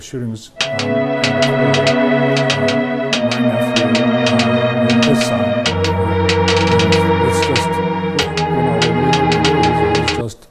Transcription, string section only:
0.60 C#3 B3 E5
3.13 B2 A#3 D#5
5.66 F#2 E3 A#4
8.19 E2 D#3 G#4

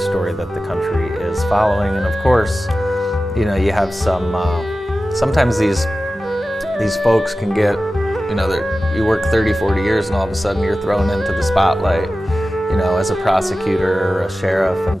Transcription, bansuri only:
Already playing: B4
0.50 G4
0.72 A4
0.94 G4
1.16 A4 B4
1.38 B4
1.60 C#5
1.82 B4
2.05 C#5
2.62 C#5
2.70 B4
3.80 G4
4.02 A4
4.08 G4
4.17 A4
4.46 G4
4.89 A4
5.33 B4
5.76 C#5
6.20 B4 C#5
6.42 D5
6.47 C#5
6.64 E5
6.75 D5
7.51 G4
7.72 B4
7.76 A4
7.93 G4
8.15 B4
8.19 A4
8.37 C#5
8.41 B4
8.59 C#5
8.80 C#5
9.68 B4
10.55 A4
10.88 C#5
10.93 B4
11.21 C#5
11.42 B4
11.63 A4
11.85 B4
12.06 G4
12.29 A4
12.50 A4
13.14 G4
13.36 F#4 G4
13.58 A4
13.79 A#4
13.94 B4
14.47 A4
14.51 G4
14.68 A4
14.89 A4

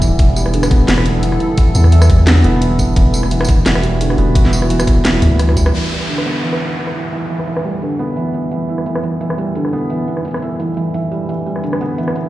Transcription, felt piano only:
Already playing: D3 E3 G3 B3 E4
0.02 E3
0.19 E3
0.36 G3
0.54 D3
0.71 B3
0.88 E3
1.06 B3
1.23 E3
1.41 E4
1.58 E3
1.75 E3
1.93 E3
2.10 G3
2.27 D3
2.44 B3
2.62 E3
2.79 B3
2.97 E3
3.14 E4
3.31 E3
3.49 E3
3.66 E3
3.84 G3
4.01 D3
4.18 B3
4.36 E3
4.53 B3
4.70 E3
4.88 E4
5.05 E3
5.22 E3
5.39 E3
5.57 G3
5.74 E3
5.91 G3
6.08 D3
6.26 B3
6.43 E3
6.61 B3
6.78 E3
6.95 E4
7.13 E3
7.30 E3
7.47 E3
7.65 G3
7.82 D3
7.99 B3
8.17 E3
8.34 B3
8.51 E3
8.69 E4
8.86 E3
9.03 E3
9.21 E3
9.38 G3
9.55 D3
9.73 B3
9.90 E3
10.07 B3
10.25 E3
10.42 E4
10.59 E3
10.77 E3
10.94 E3
11.12 G3
11.29 E3
11.46 G3
11.63 D3
11.81 B3
11.98 E3
12.15 B3

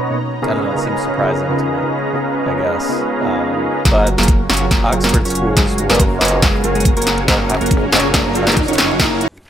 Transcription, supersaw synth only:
Already playing: B3 B4 C#5 D#5 A#5
0.42 C#4 G#4 B4 D#5 F5 A#5
3.85 F#4 C#5 F5 G#5 A#5
4.18 F#4 C#5 F5 G#5 A#5
4.50 F#4 C#5 F5 G#5 A#5
4.92 F#4 C#5 F5 G#5 A#5
5.25 F#4 C#5 F5 G#5 C#6
5.57 F#4 C#5 F5 G#5 A#5
5.90 F#4 C#5 F5 G#5 A#5
6.21 F#4 C#5 F5 G#5 A#5
6.64 F#4 C#5 F5 G#5 A#5
6.97 F#4 C#5 F5 G#5 C#6
7.28 F#4 C#5 F5 G#5 A#5
7.61 F#4 C#5 F5 G#5 A#5
7.92 F#4 C#5 F5 G#5 A#5
8.35 F#4 C#5 F5 G#5 A#5
8.68 F#4 C#5 F5 G#5 C#6
9.00 F#4 C#5 F5 G#5 A#5

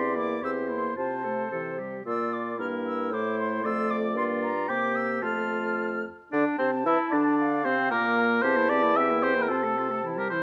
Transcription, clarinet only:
Already playing: G4
0.16 E4
0.42 G4
0.69 E4
0.96 F4
1.23 A4
1.51 A4
1.79 G4
2.06 F4
2.58 E4
3.12 E4
3.65 F4
4.16 F4
4.68 G4
5.23 F4
6.32 D4
6.59 C4
6.85 E4
7.12 D4
7.65 C4
7.91 A#3
8.44 G4
8.57 E4
8.70 G4
8.83 E4
8.98 G4
9.11 E4
9.23 G4
9.35 E4
9.50 F4
9.64 A4
9.78 F4
9.91 A4
10.05 E4
10.19 G4
10.33 E4

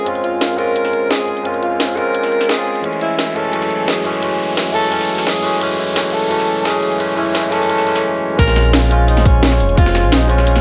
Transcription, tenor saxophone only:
0.24 F4
0.58 A#4
1.10 G#4
1.63 F4
1.97 A#4
2.49 G#4
3.01 E4
3.36 A4
3.88 G#4
4.75 A4
5.27 G#4
5.79 E4
6.13 A4
6.65 G#4
7.17 E4
7.52 A4
8.39 A#4
8.74 F4
9.08 D#4
9.26 C#4
9.78 F4
10.12 D#4
10.30 C#4

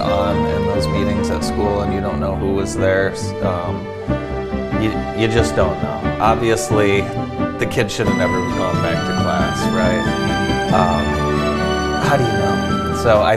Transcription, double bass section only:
0.05 D#2
0.71 D#2
1.40 D2
2.08 D2
2.76 G1
2.99 G1
3.20 G1
3.42 G1
3.65 G1
4.08 C2
4.29 C2
4.51 C2
4.73 C2
4.95 C2
5.37 D2
5.59 D2
5.81 D2
6.03 D2
6.26 D2
6.70 E1
6.93 E1
7.15 E1
7.38 E1
7.61 E1
8.06 G1
8.29 G1
8.50 G1
8.73 G1
8.95 G1
9.17 G1
9.39 C2
9.61 C2
9.83 C2
10.04 C2
10.26 C2
10.48 C2
10.70 D2
12.02 E2

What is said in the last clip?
on in those meetings at school, and you don't know who was there. Um, you you just don't know. Obviously, the kid should have never gone back to class, right? Um, how do you know? So I